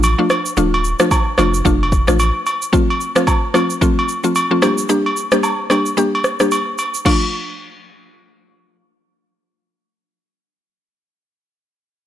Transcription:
Already playing: A1
0.03 high agogo, shaker
0.18 F3 A3 D4 F4
0.30 cross-stick, high agogo, shaker
0.46 shaker
0.57 D1 F3 A3 D4 F4, shaker
0.74 high agogo
0.84 shaker
1.00 F3 A3 D4 F4, cross-stick, shaker
1.11 kick, high agogo, low woodblock, shaker
1.38 F1 F3 A3 D4 F4, cross-stick, high agogo, shaker
1.54 shaker
1.65 F1 F3 A3 D4 F4, kick, shaker
1.83 high agogo
1.92 kick, shaker
2.07 A1 F3 A3 D4 F4, cross-stick, shaker
2.19 high agogo, shaker
2.46 high agogo, shaker
2.62 shaker
2.73 F3 A3 C4 F4, kick, shaker
2.90 high agogo
3.01 shaker
3.15 F3 A3 C4 F4, cross-stick, shaker
3.27 kick, high agogo, low woodblock, shaker
3.54 F3 A3 C4 F4, cross-stick, high agogo, shaker
3.70 shaker
3.81 F3 A3 C4 F4, kick, shaker
3.99 high agogo
4.09 shaker
4.24 F3 A3 C4 F4, shaker
4.35 high agogo, shaker
4.51 F3 A3 C4 F4
4.62 G3 A#3 D4 G4, cross-stick, high agogo, shaker
4.78 shaker
4.89 G3 A#3 D4 G4, shaker
5.06 high agogo
5.17 shaker
5.32 G3 A#3 D4 G4, cross-stick, shaker
5.43 high agogo, low woodblock, shaker
5.70 G3 A#3 D4 G4, cross-stick, high agogo, shaker
5.86 shaker
5.97 G3 A#3 D4 G4, shaker
6.15 high agogo
6.24 cross-stick, shaker
6.40 G3 A#3 D4 G4, cross-stick, shaker
6.51 high agogo, shaker
6.78 high agogo, shaker
6.94 shaker
7.05 F3 A3 D4 F4, kick, crash, high agogo

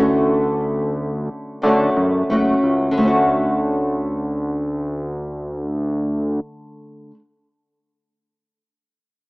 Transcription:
Already playing: D2 C#4 F#4
0.00 D3 A3
1.62 D3 A3 C#4 F#4
1.97 F#2
2.30 F#1 A3 C#4 F#4
2.63 C#2
2.91 D3
2.98 D2 A3
3.03 C#4
3.07 F#4

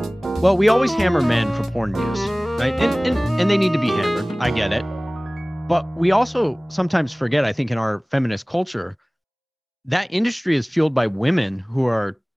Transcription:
Already playing: G#1
0.03 closed hi-hat
0.23 C#2 G3 C4 F4 A#4, open hi-hat
0.35 D#2, open hi-hat
0.67 G4, closed hi-hat
0.87 E4, snare
0.98 E2, closed hi-hat
1.03 F4
1.19 snare, open hi-hat
1.23 D#4
1.31 A#1, open hi-hat
1.36 C#4
1.63 closed hi-hat
1.94 G3 A#3 C4 F4 A#4, open hi-hat
2.15 G3
2.25 D#2 G#3, open hi-hat
2.45 A#3
2.58 C4, snare, closed hi-hat
2.78 F3 A#3 C#4 D#4 G#4, kick, open hi-hat
2.91 closed hi-hat
2.96 C4
3.01 F2
3.12 C#2 D4, kick, open hi-hat
3.23 A#2, open hi-hat
3.30 D#4
3.62 closed hi-hat
3.85 F3 A#3 D#4 G4 G#4, open hi-hat
4.01 G#4, snare
4.15 snare
4.30 mid tom
4.43 D#2 D#3 A#3 F#4 A#4, kick, crash
4.72 cymbal swell
4.91 C#5
4.98 F#5
5.07 A#5
5.16 D#6
5.26 G#6
5.37 C#7

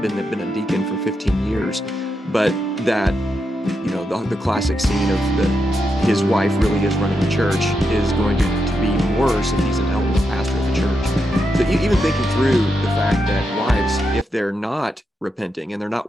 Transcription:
0.05 G3 G4, ride
0.10 A#3 D4 A4
0.37 A#3 D4 E4 A4
0.41 G3
0.67 G3 A#3 D4 A4, snare, ride
1.27 C2 C3 G3 C4 E4 G4, kick, ride
1.55 C4
1.85 G3 C4 E4 G4, ride
2.44 G3 C4 D4 E4 G4, snare, ride
2.76 C4 E4 G4, ride
3.05 C2 C3 G3 C4 E4 G4, kick, ride
3.64 G3 C4 E4 G4, snare
3.87 snare
3.95 C4 E4 G4
4.23 G3 C4 E4 G4, mid tom
4.45 mid tom
4.55 D4
4.65 floor tom
4.70 C4
4.83 C2 C3 E3 G3 D4 E4 G4 D5 C6, kick, crash, shaker
5.02 shaker
5.13 D4, shaker
5.43 G3 D4 E4 G4, snare, ride
5.72 C3 E3 G3 E4 F4 G4, shaker
5.89 shaker
6.02 G2 G3 D4 E4 G4, snare, ride
6.32 D4 E4 G4
6.61 G1 G2 D3 F3 G3 A#3 D4 F4 G4 G5 A#5, kick, ride, shaker
6.65 G4
6.78 shaker
6.91 ride, shaker
7.09 E4
7.21 F3 A#3 F4 G4, snare, ride
7.50 G2 D3 G3 A#3 D4 F4 G4, shaker
7.67 shaker
7.78 E1 F3 A#3 E4, snare, ride
7.83 F4 G4
8.08 F3 A#3 D4 F4 G4
8.23 C4
8.38 F1 F2 C3 F3 A3 C4 D4 F4 G4, kick, ride, shaker
8.42 A5
8.56 shaker
8.70 D4, shaker
8.95 A3 C4 E4 F4 G4, ride
9.00 snare
9.26 F2 C3 F3 A3 C4 F4 G4, shaker
9.43 shaker
9.57 C2 A3 C4 F4 G4, snare, ride
9.89 G4
10.13 C2 C3 E3 G3 C4 E4 G4, kick, shaker
10.17 E4 E5 C6, ride
10.47 ride, shaker
10.63 shaker
10.72 G3 C4 E4 G4
10.77 snare
11.03 A#1 C3 E3 G3 C4 E4, shaker
11.16 snare
11.32 A1 G3 C4 E4 G4 E5, shaker
11.36 snare
11.55 snare
11.65 G1, shaker
11.75 snare
11.92 G1 G2 D3 G3 A#3 D4 G4 A#4 D5, kick, crash
12.21 G3 A#3 D4 A#4, ride
12.50 G2 D3 G3 A#3 D4 G4, snare, ride
12.54 D4 A#4
12.66 G3 A#3 D4 A#4
12.86 F5
12.95 G3 A#3 D4 A#4
13.08 A#1 G3 A#3 D4 G4 G5, muted overdriven electric guitar stroke, snare, ride
13.26 G3 A#3 D4 A#4
13.39 G3 A#3 A#5
13.44 D4 A#4
13.56 G3 A#3 D4 A#4
13.68 C2 C3 G3 C4 D4 G4 D5 A5, kick, ride
13.72 G3 C4 D4 G4
13.98 G3 G5, ride
14.02 C4 D4 G4

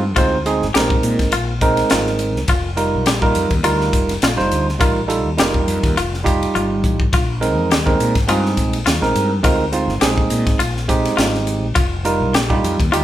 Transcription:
Already playing: G2
0.16 D2 G#3 C4 D#4 F4 C5, kick, hi-hat pedal, ride
0.46 G#3 C4 D#4 G#4, hi-hat pedal, ride
0.62 G#1, snare
0.74 A#1 G#3 C4 D#4 G4 A#4, snare, hi-hat pedal, ride
0.90 kick
1.03 A#2, hi-hat pedal, ride
1.19 G#1, kick, snare, ride
1.32 A#1 F4, hi-hat pedal, ride
1.61 G#3 C4 D#4 A#4, kick, hi-hat pedal, ride
1.77 snare, ride
1.90 G#1 F4, snare, hi-hat pedal, ride
2.07 snare
2.19 hi-hat pedal, ride
2.36 C2, snare
2.48 F1 F4, kick, hi-hat pedal, ride
2.77 G3 D#4 F4 A#4, hi-hat pedal, ride
2.95 C2
3.06 A#1 G4, snare, hi-hat pedal, ride
3.22 G3 D#4 F4 A#4, kick
3.35 F2, hi-hat pedal, ride
3.50 D#2, kick, ride
3.63 D2 G3 D#4 F4 A#4, hi-hat pedal, ride
3.81 snare
3.93 F1, kick, hi-hat pedal, ride
4.09 snare, ride
4.22 A#1 F4, snare, hi-hat pedal, ride
4.37 F1 G3 D#4 F4 C5, snare
4.51 D2, hi-hat pedal, ride
4.69 snare
4.79 A1 G3 D#4 F4 A#4, kick, hi-hat pedal, ride
5.08 G3 D#4 F4 A4, hi-hat pedal, ride
5.26 D#2
5.38 F1 G3 D#4 F4 G4 A#4, snare, hi-hat pedal, ride
5.54 kick
5.67 F2, hi-hat pedal, ride
5.83 D#2, kick, snare, ride
5.97 F1 F4, hi-hat pedal, ride
6.14 snare
6.24 G3 D#4 F4 G4, kick, hi-hat pedal, ride
6.43 ride
6.55 G1 F4, hi-hat pedal, high tom
6.84 A1, kick, hi-hat pedal
7.00 kick
7.13 A#1 F4, kick, hi-hat pedal, ride
7.41 G#3 C4 D#4 A#4, hi-hat pedal, ride
7.58 F2
7.71 D#2 G4, snare, hi-hat pedal, ride
7.86 G#3 C4 D#4 A#4, kick
8.00 A#2, hi-hat pedal, ride
8.15 G#1, kick, snare, ride
8.28 G2 G#3 C4 D#4 F4 G#4, hi-hat pedal, ride
8.46 snare
8.57 A#1, kick, hi-hat pedal, ride
8.73 ride
8.86 D#2 F4, snare, hi-hat pedal, ride
9.01 A#1 G#3 C4 D#4 A#4, snare
9.15 G2, hi-hat pedal, ride
9.43 D2 G#3 C4 D#4 F4 A#4, kick, hi-hat pedal, ride
9.72 G#3 C4 D#4 F4, hi-hat pedal, ride
9.88 G#1, snare
10.01 A#1 G#3 C4 D#4 G4 G#4, snare, hi-hat pedal, ride
10.18 kick
10.30 A#2, hi-hat pedal, ride
10.47 G#1, kick, snare, ride
10.59 A#1 F4, hi-hat pedal, ride
10.77 snare
10.88 G#3 C4 D#4 G4, kick, hi-hat pedal, ride
11.05 snare, ride
11.17 G#1 F4, snare, hi-hat pedal, ride
11.35 snare
11.47 hi-hat pedal, ride
11.63 A#1
11.75 F1 F4, kick, hi-hat pedal, ride
12.05 G3 D#4 F4 A#4, hi-hat pedal, ride
12.20 C2
12.34 A#1 G4, snare, hi-hat pedal, ride
12.49 G3 D#4 F4 G4, kick
12.64 F2, hi-hat pedal, ride
12.80 D#2, kick, ride
12.92 D2 G3 D#4 F4 G4, hi-hat pedal, ride

